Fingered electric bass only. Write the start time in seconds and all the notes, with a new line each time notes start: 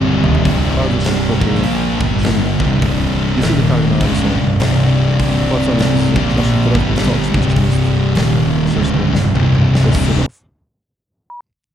Already playing: C1
0.23 D#1
0.45 C1
1.42 A#1
2.01 G1
2.60 C1
3.41 D#1
4.01 C#1
4.37 C1
4.59 C1
5.19 C1
6.16 A#1
6.75 G1
7.34 C1
8.16 D#1
8.74 C#1
9.12 C1
9.34 C1
9.95 C1